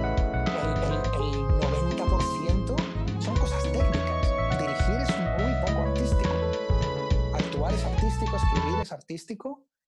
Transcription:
Already playing: A1 A3 C#4 E4 G#4 A4 B4 C#5 D#5 E5 B5
0.04 F#5
0.17 muted fingered electric bass stroke, kick, closed hi-hat, muted conga
0.34 B1 F#5
0.46 E5 D#6, snare, closed hi-hat, high conga
0.62 A1 B4
0.74 G1, open hi-hat, high conga
0.91 C5
1.04 G#1 C5 C6, closed hi-hat, muted conga
1.20 G#4
1.33 closed hi-hat, muted conga
1.50 kick
1.62 C2, snare, closed hi-hat, high conga
1.90 F#3 A3 C4 E4, closed hi-hat
2.08 G#1, kick
2.19 closed hi-hat, low conga
2.49 A1, kick, closed hi-hat, muted conga
2.78 snare, closed hi-hat, high conga
2.94 G#1 D#4 D#5
3.00 E4 E5
3.07 G#2 F#4 F#5, closed hi-hat, high conga
3.15 G#4 G#5
3.22 A4 A5, snare, closed hi-hat
3.28 C5 C6
3.35 C#2 B4 C#5 C#6, kick, closed hi-hat, muted conga
3.52 C#5
3.63 E3 B3 D#4, closed hi-hat, muted conga
3.80 E5, kick
3.92 E2 C#5, snare, closed hi-hat, high conga
4.09 D#5
4.23 kick, closed hi-hat
4.38 A1 E5
4.50 F#5, closed hi-hat, low conga
4.67 E5
4.80 B1 F#5, kick, closed hi-hat, muted conga
5.08 E5, snare, closed hi-hat, high conga
5.26 A1 D#5
5.38 C2 E5, open hi-hat, high conga
5.65 C#2 G#3 A3 E4 B4 D#5 B5, closed hi-hat, muted conga
5.85 C#5
5.96 closed hi-hat
6.12 B4, kick
6.24 E2 C#5, snare, closed hi-hat, high conga
6.42 A4
6.53 closed hi-hat
6.70 A1 G#4, kick
6.81 closed hi-hat, low conga
7.10 B1, kick, closed hi-hat, muted conga
7.39 snare, closed hi-hat, high conga
7.57 A1
7.68 A#1 D#4 D#5, open hi-hat, high conga
7.78 E4 E5
7.86 F#4 F#5
7.93 G#4 G#5
7.98 B1 A4 A5, kick, closed hi-hat, muted conga
8.26 C#6, closed hi-hat, muted conga
8.43 kick
8.55 E2 A4 B5, snare, closed hi-hat, high conga
8.73 B4

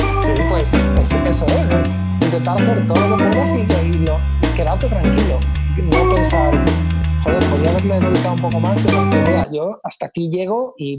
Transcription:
Already playing: G1
0.03 G4
0.22 D#4, ride
0.35 B1, ride
0.39 E4
0.60 ride
0.72 C#2 G3 B3 C#4, snare, hi-hat pedal, ride
0.97 kick
1.10 D2 D3 F#3 C4 E4, ride
1.22 C2
1.34 A1
1.47 E2, snare, hi-hat pedal, ride
1.70 D3 F#3 C4 E4, ride
1.84 F#2, ride
2.21 B2, snare, hi-hat pedal, ride
2.45 ride
2.57 A2 G3 B3 C#4, ride
2.94 G2 G4, snare, hi-hat pedal, ride
3.18 G2 G3 B3 C#4 D#4, ride
3.32 F#2 E4, ride
3.69 E2, snare, hi-hat pedal, ride
3.93 ride
4.06 C#2, ride
4.43 A#1, snare, hi-hat pedal, ride
4.67 ride
4.81 B1, ride
5.04 G3 B3 C#4
5.17 C#2, snare, hi-hat pedal, ride
5.42 ride
5.54 D2, ride
5.91 A1 F#4, snare, hi-hat pedal, ride
6.16 D#4, ride
6.28 C2, ride
6.32 E4
6.52 D3 F#3 C4 E4
6.65 E2, snare, hi-hat pedal, ride
6.90 ride
7.02 D#2, ride
7.26 D#2 D#3 A3 C4 F#4
7.39 F2, snare, hi-hat pedal, ride
7.54 snare
7.64 snare, ride
7.77 F#2, ride
8.01 D#3 A3 C4 F#4
8.13 B2, snare, hi-hat pedal, ride
8.38 ride
8.50 A2, ride
8.64 snare
8.76 snare
8.87 G2, snare, hi-hat pedal, ride
8.92 G4
9.12 B3 C#4 D#4, ride
9.24 F#2 E4, ride

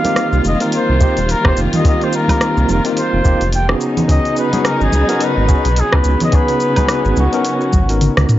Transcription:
Already playing: D#3 G3 A#3 F4 F5
0.04 A#3 C4 D#4 F4 G4, open hi-hat, high conga, shaker
0.16 cross-stick, open hi-hat, shaker
0.33 C2, shaker
0.44 F1 D#5, high conga, shaker
0.60 A#3 C4 D#4 F4 A#4, open hi-hat, shaker
0.72 C5, open hi-hat, shaker
0.89 C2
1.00 A#3 C4 D#4 F4 G4, kick, shaker
1.17 D#1, open hi-hat, shaker
1.29 A#4, open hi-hat, shaker
1.45 F1 A#3 C4 D#4 F4 G4 C5, kick, cross-stick, low woodblock
1.57 F1, shaker
1.73 D#5, open hi-hat, low conga, shaker
1.84 A#3 C4 D#4 F4 G4 D#5, kick, open hi-hat, shaker
2.01 C5, open hi-hat
2.13 A#4, shaker
2.28 A#3 C4 D#4 F4 G4, kick, open hi-hat, high conga, low woodblock, shaker
2.41 cross-stick, open hi-hat, shaker
2.57 C2, shaker
2.68 F1 A#4, high conga, shaker
2.84 A#3 C4 D#4 F4 A#4, open hi-hat, shaker
2.97 C5, open hi-hat, shaker
3.13 F1
3.24 F1 A#3 C4 D#4 F4 G4, kick, shaker
3.41 F1, open hi-hat, shaker
3.52 G5, open hi-hat, shaker
3.69 B3 C#4 D#4 F#4 G#4, cross-stick
3.81 C#3 F#3 B3 D#4, shaker
3.97 open hi-hat, low conga, shaker
4.08 C#2 B3 C#4 D#4 F#4 G#4 D#5, kick, open hi-hat, shaker
4.25 open hi-hat
4.36 B4, shaker
4.52 B3 C#4 D#4 F#4 G#4, open hi-hat, high conga, shaker
4.65 A#4, cross-stick, open hi-hat, shaker
4.81 G#1 G#4, shaker
4.92 C#2, high conga, shaker
5.08 B3 C#4 D#4 F#4 A#4, open hi-hat, shaker
5.21 B4, open hi-hat, shaker
5.37 G#1
5.48 B3 C#4 D#4 F#4 G#4, kick, shaker
5.65 B1, open hi-hat, shaker
5.76 G#4, open hi-hat, shaker
5.92 C#2 B3 C#4 D#4 F#4 G#4 B4, kick, cross-stick, low woodblock
6.04 C#2 C#4, shaker
6.20 D#5, open hi-hat, low conga, shaker
6.32 B3 C#4 D#4 F#4 G#4 B4, kick, open hi-hat, shaker
6.48 open hi-hat, shaker
6.60 shaker
6.76 B3 C#4 D#4 F#4 G#4, kick, open hi-hat, high conga, low woodblock, shaker
6.88 cross-stick, open hi-hat, shaker
7.05 G#1, shaker
7.16 C#2 F#4, high conga, shaker
7.32 B3 C#4 D#4 F#4 A#4, open hi-hat, shaker
7.45 open hi-hat, shaker
7.61 shaker
7.73 G#1, kick, high tom, shaker
7.89 B3 C#4 D#4 F#4 A#4, open hi-hat, shaker
8.01 open hi-hat, mid tom, shaker
8.17 C#2, cross-stick, open hi-hat, mid tom
8.29 mid tom, shaker

